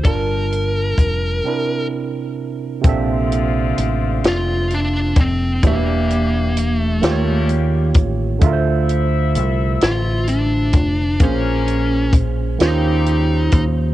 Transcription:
0.04 fingered electric bass G1, tine electric piano G3 D4 F4 A#4 A5, lead electric guitar A#4, kick, closed hi-hat
0.52 closed hi-hat
0.98 fingered electric bass F1, kick, closed hi-hat
1.44 tine electric piano C3 C4 D4 E4
1.48 tine electric piano A#4
2.81 fingered electric bass A#1, tine electric piano C3 A#3 C4, horn section D3 F3 C4 F4, kick, closed hi-hat
2.85 tine electric piano D4 A4 E5
3.32 closed hi-hat
3.78 fingered electric bass A1, closed hi-hat
4.24 fingered electric bass F1, snare, closed hi-hat
4.28 lead electric guitar F4
4.71 lead electric guitar D4, closed hi-hat
5.16 fingered electric bass F1, kick, closed hi-hat
5.21 lead electric guitar C4
5.63 fingered electric bass E1, tine electric piano E3 A#3 D4 G4, horn section E3 G3 D4 G4, lead electric guitar A#3, kick, closed hi-hat
5.67 tine electric piano E5
6.10 closed hi-hat
6.57 closed hi-hat
6.82 lead electric guitar A3
7.01 fingered electric bass D#2, horn section C#3 G3 A#3 G4, tine electric piano D#3 A#3 F4 G4 C5, snare, closed hi-hat
7.12 tine electric piano C#5
7.49 closed hi-hat
7.94 fingered electric bass A1, kick, closed hi-hat
8.39 fingered electric bass D2, tine electric piano D3 A3 E5, horn section F3 E4 A4 E5, kick, closed hi-hat
8.45 tine electric piano F4 A#4
8.53 tine electric piano C5
8.89 closed hi-hat
9.35 fingered electric bass C2, closed hi-hat
9.81 fingered electric bass A1, lead electric guitar F4, snare, closed hi-hat
10.27 lead electric guitar D4, closed hi-hat
10.73 fingered electric bass F1, kick, closed hi-hat
11.20 fingered electric bass A#1, tine electric piano A#2 A#3 C4 G#4 C5, horn section F3 A#3 C#4 A#4, lead electric guitar C#4, kick, closed hi-hat
11.28 tine electric piano C#4
11.68 closed hi-hat
12.13 kick, closed hi-hat
12.58 fingered electric bass D#2, horn section C#3 G3 C4 G4, tine electric piano D#3 A#3 C#4 F4 G4, snare, closed hi-hat
12.62 lead electric guitar D#4, tine electric piano C5
13.06 closed hi-hat
13.52 fingered electric bass D#2, kick, closed hi-hat

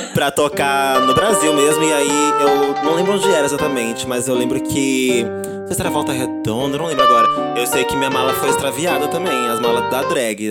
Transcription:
0.52 upright bass G1, nylon-string guitar G3
0.95 mandolin D5
1.03 mandolin D5
1.10 mandolin D5
1.17 mandolin D5
1.26 nylon-string guitar D4 G4 A#4, mandolin D5
1.33 mandolin D5
1.40 mandolin D5
1.46 mandolin D5
1.56 mandolin D5
1.71 mandolin A#4
2.00 mandolin A#4
2.07 upright bass D2, nylon-string guitar D3, mandolin A4
2.47 upright bass D2, mandolin G4
2.55 mandolin G4
2.62 mandolin G4
2.69 mandolin G4
2.76 mandolin G4
2.83 nylon-string guitar D4 G4 A#4, mandolin G4
2.90 mandolin G4
2.98 mandolin G4
3.05 mandolin G4
3.23 mandolin A#4
3.58 upright bass C2, nylon-string guitar C3, mandolin C5
4.34 nylon-string guitar C4 D#4 A#4
5.08 upright bass G2, nylon-string guitar G3
5.47 upright bass G2
5.84 nylon-string guitar C4 D#4 A#4
6.60 upright bass D2, nylon-string guitar D3
6.91 mandolin D#5
6.99 mandolin D5
7.36 nylon-string guitar C4 D4 F#4
7.72 mandolin A#4
8.11 upright bass A1, nylon-string guitar F#3, mandolin A4
8.28 mandolin G4
8.43 mandolin C5
8.48 upright bass A1, mandolin A#4
8.87 nylon-string guitar C4 D4 F#4, mandolin C5
9.26 mandolin A4
9.63 upright bass G1, nylon-string guitar G3, mandolin A#4
10.02 mandolin C5

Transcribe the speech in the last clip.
pra tocar no Brasil mesmo. E aí eu não lembro onde era exatamente, mas eu lembro que. Não sei se era Volta Redonda, eu não lembro agora. Eu sei que minha mala foi extraviada também, as malas da drag.